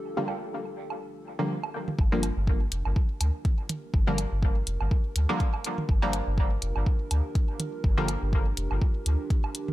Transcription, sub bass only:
X:1
M:4/4
L:1/16
Q:"Swing 16ths" 1/4=123
K:Gm
V:1 name="Sub bass" clef=bass
z16 | G,,,3 G,,,3 F,,, G,,, z2 D,, z4 z | G,,,3 G,,,3 F,,, G,,, z2 D,, z4 z | G,,,3 G,,,3 F,,, G,,, z2 D,, z4 z |
G,,,3 G,,,3 F,,, G,,, z2 D,, z4 z |]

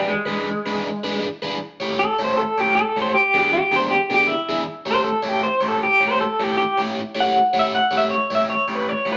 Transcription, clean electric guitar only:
X:1
M:4/4
L:1/8
Q:"Swing" 1/4=157
K:Amix
V:1 name="Clean electric guitar"
^G,6 z2 | z2 A =c A G A c | G G G =c G G E2 | z =c A G c A G c |
A G G z2 f2 e | f e c e c B c B |]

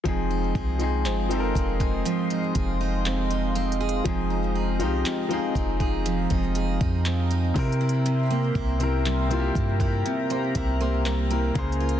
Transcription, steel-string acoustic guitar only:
X:1
M:4/4
L:1/16
Q:1/4=60
K:Fm
V:1 name="Steel-string acoustic guitar"
F, E A E C E C A F, E A E C E C A | F, E A E C E C A F, E A E C E C, =E | C, B, =E B, G, B, G, E C, B, E B, G, B, D, F |]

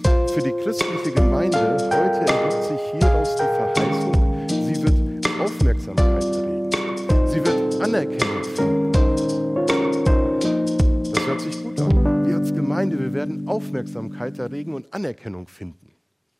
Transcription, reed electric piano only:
X:1
M:4/4
L:1/16
Q:"Swing 16ths" 1/4=81
K:Gm
V:1 name="Reed electric piano"
[Fc]4 z2 d2 [Af]2 [Bg]2 [_Ae]4 | [_Af]2 [Bg]8 z6 | d6 [Ec]2 [CA]6 B2 | [Ec]3 [F_d] [_DB]2 [Ec]6 z4 |
[D,G,=B,D]16 |]
V:2 name="Reed electric piano"
z6 [G,CF]2 z8 | z4 [E,_A,_D]4 [F,B,E]2 z6 | [G,CF]12- [G,CF]2 [E,_A,_D]2 | z8 [F,B,E]2 z6 |
z16 |]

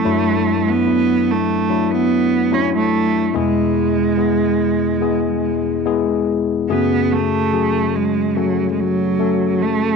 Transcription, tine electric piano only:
X:1
M:4/4
L:1/8
Q:1/4=72
K:F#m
V:1 name="Tine electric piano"
[F,A,DE]2 [F,A,DE]2 [F,A,DE]2 [F,A,DE]2 | [G,B,EG]2 [G,B,EG]2 [G,B,EG]2 [G,B,EG]2 | [A,CFG]2 [F,CFG]2 [A,CFA]2 [A,CFA]2 |]
V:2 name="Tine electric piano" clef=bass
F,,8 | [E,,B,,]8 | [F,,C,]8 |]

